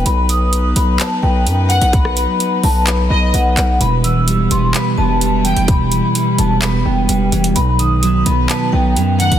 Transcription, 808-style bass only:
X:1
M:4/4
L:1/16
Q:1/4=128
K:Em
V:1 name="808-style bass" clef=bass
B,,,6 B,,,2 z2 B,,,2 F,,3 B,,,- | B,,,3 z3 B,,,4 B,,,2 B,,,2 B,,,2 | E,,,6 E,,,2 z2 E,,,4- E,,, E,,,- | E,,,3 z3 E,,,4 E,,,2 E,,,2 E,,,2 |
B,,,6 B,,,2 z2 B,,,2 F,,3 B,,, |]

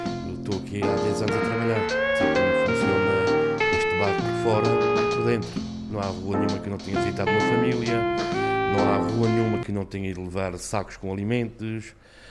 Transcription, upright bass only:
X:1
M:3/4
L:1/8
Q:"Swing" 1/4=131
K:Fmix
V:1 name="Upright bass" clef=bass
F,,,6 | E,,4- E,, B,, | B,,,4 F,,2 | B,,,6 |
F,,,6 | C,,6 | A,,,4- A,,, _C,, |]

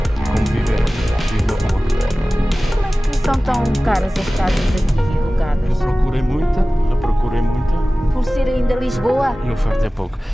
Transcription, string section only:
X:1
M:4/4
L:1/8
Q:"Swing 16ths" 1/4=146
K:Ebm
V:1 name="String section" clef=bass
[E,B,A]8- | [E,B,A]8- | [E,B,A]8 | [K:Ebdor] [E,,B,,G,]8 |
[F,E]8 | [A,,E,C]8 |]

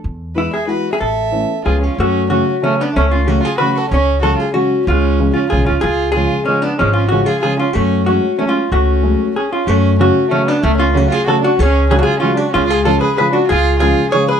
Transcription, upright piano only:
X:1
M:3/4
L:1/8
Q:1/4=187
K:A
V:1 name="Upright piano" clef=bass
z2 [E,G,B,E] z [E,G,B,E] z | z2 [E,A,B,C] z [^E,G,B,C] z | [K:F#m] z2 [C,F,A,C] z [C,F,A,C] z | z2 [C,F,A,C] z [C,F,A,C] z |
z2 [C,F,G,C] z [C,F,G,C] z | z2 [C,^E,G,C] z [C,E,G,C] z | z2 [C,^E,G,C] z [C,E,G,C] z | z2 [C,^E,G,C] z [C,E,G,C] z |
z2 [F,G,A,C] z [F,G,A,C] z | z2 [F,G,A,C] z3 | z2 [C,F,A,CF] z [C,F,A,CF] z | z2 [C,F,A,CF] z [C,F,A,CF] z |
z2 [C,F,G,CF] z [C,F,G,CF] z | z2 [C,^E,G,C^E] z [C,E,G,CE] z | z2 [C,^E,G,C^E] z [C,E,G,CE] z |]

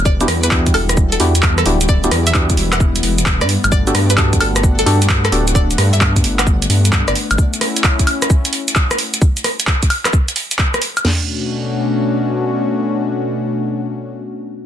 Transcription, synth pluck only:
X:1
M:4/4
L:1/16
Q:"Swing 16ths" 1/4=131
K:Bm
V:1 name="Synth pluck"
d z2 B z2 A z2 A2 z2 A z2 | d z2 e2 z2 f z4 z d z2 | d z2 B z2 A z2 A2 z2 A z2 | d z2 e2 z2 f z4 z d z2 |
z16 | z16 | z16 | z16 |]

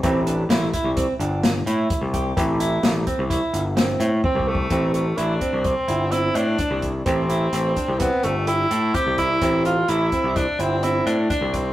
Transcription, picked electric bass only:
X:1
M:5/4
L:1/16
Q:1/4=128
K:Am
V:1 name="Picked electric bass" clef=bass
A,,,4 A,,,2 z C,,2 z G,,,4 A,,2 z C,,3 | A,,,4 A,,,2 z C,,2 z G,,,4 A,,2 z C,,3 | A,,,4 A,,,2 z C,,2 z G,,,4 A,,2 z C,,3 | A,,,4 A,,,2 z C,,2 z G,,,4 A,,2 z C,,3 |
A,,,4 A,,,2 z C,,2 z G,,,4 A,,2 z C,,3 |]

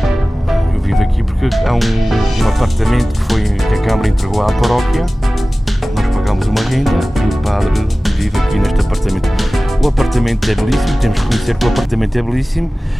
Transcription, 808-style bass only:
X:1
M:4/4
L:1/16
Q:1/4=101
K:Edor
V:1 name="808-style bass" clef=bass
E,,6 C,,2 B,,,3 B,,, z2 A,,,2 | D,,6 B,,,2 A,,,3 A,,, z2 B,,,2 | E,,,6 E,,,2 F,,,3 F,,, z2 E,,2 | D,,6 B,,,2 A,,,3 A,,, z2 B,,,2 |
E,,,6 E,,,2 F,,,3 F,,, z2 E,,,2 |]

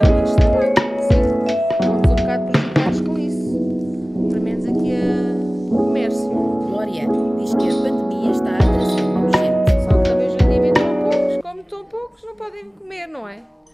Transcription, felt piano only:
X:1
M:4/4
L:1/16
Q:"Swing 16ths" 1/4=84
K:E
V:1 name="Felt piano"
[A,B,CEG]4- [A,B,CEG] z [A,B,CEA]2 z2 [F,B,EG]4- [F,B,EG] z | [F,B,DEG]2 z [F,B,DEB]3 z [F,B,DEG]2 z [F,B,DEG]2 [F,B,=DEG]3 z | [A,B,CEG]2 z [A,B,CEA]3 z [A,B,CEG]2 z [A,B,CEG]3 z [A,B,CEF]2 | [F,B,DEG]2 z [F,B,DEB]3 z [F,B,DEF]2 z [F,B,DEG]2 [F,B,=DEG]3 z |]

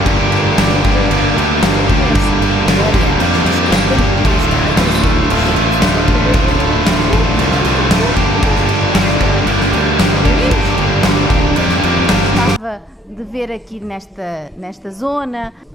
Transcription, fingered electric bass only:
X:1
M:4/4
L:1/8
Q:1/4=115
K:Gdor
V:1 name="Fingered electric bass" clef=bass
G,,,2 G,,, G,,, G,,, D,, G,,, D,, | G,,, G,,, G,,, D,,, F,, F,, G,,,2 | D,,,2 D,,, D,,, D,,, A,,, D,,, A,,, | D,,, D,,, D,,, A,,, C,, C,, D,,, G,,, |
G,,,2 G,,, G,,, G,,, D,, G,,, D,, | G,,, G,,, G,,, D,,, F,, F,, G,,,2 |]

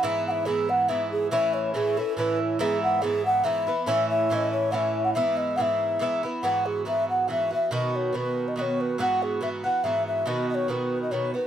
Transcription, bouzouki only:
X:1
M:3/4
L:1/8
Q:"Swing" 1/4=141
K:E
V:1 name="Bouzouki"
[G,,E,B,E]2 [G,,E,B,E]2 [G,,E,B,E]2 | [A,,E,CE]2 [A,,E,CE] [E,CE] [A,,E,CE]2 | [G,,E,B,E]2 [G,,E,B,E]2 [G,,E,B,E] [E,B,E] | [A,,E,CE]2 [A,,E,CE]2 [A,,E,CE]2 |
[G,,E,B,E]2 [G,,E,B,E]2 [G,,E,B,E] [E,B,E] | [G,,E,B,F]2 [G,,E,B,F]2 [G,,E,B,F] [E,B,F] | [B,,D,B,F]2 [B,,D,B,F]2 [B,,D,B,F]2 | [G,,E,B,F]2 [G,,E,B,F] [E,B,F] [G,,E,B,F]2 |
[B,,D,B,F]2 [B,,D,B,F]2 [B,,D,B,F] [D,B,F] |]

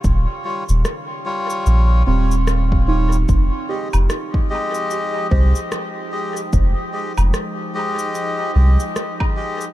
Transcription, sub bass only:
X:1
M:4/4
L:1/16
Q:"Swing 16ths" 1/4=74
K:Fm
V:1 name="Sub bass" clef=bass
E,,, z2 E,,, z4 B,,,2 E,,,6 | F,,, z2 F,,, z6 C,, z4 z | F,,, z2 F,,, z6 C,, z4 z |]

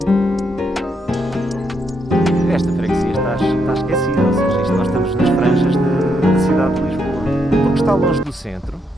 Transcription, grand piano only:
X:1
M:4/4
L:1/8
Q:1/4=117
K:Fm
V:1 name="Grand piano"
z8 | z4 c E G c | (3_c d c B _G F G A =A | B E z3 A B c |]
V:2 name="Grand piano" clef=bass
z8 | [F,,E,A,]8 | [A,,_G,_C]3 z [D,F,C]4 | [_G,,E,B,]4- [G,,E,B,] [G,,E,B,] z2 |]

